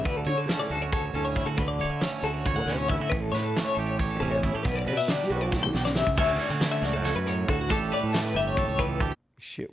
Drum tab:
CC |--------------|--------------|--------------|--------------|
HH |x-x-x-x-x-x-x-|x-x-x-x-x-x-x-|x-x-x-x-x-x-x-|x-x-x-x-------|
SD |----o---------|----o-----o---|--o-o---------|----o---o-ooo-|
T1 |--------------|--------------|--------------|---------o----|
BD |o-------o---o-|o-------o---o-|o-------o---o-|o-------o----o|

CC |x-------------|--------------|
HH |--x-x-x-x-x-x-|x-x-x-x-x-x-x-|
SD |----o-o-o-----|----o---------|
T1 |--------------|--------------|
BD |o-----------o-|o-------o-o-o-|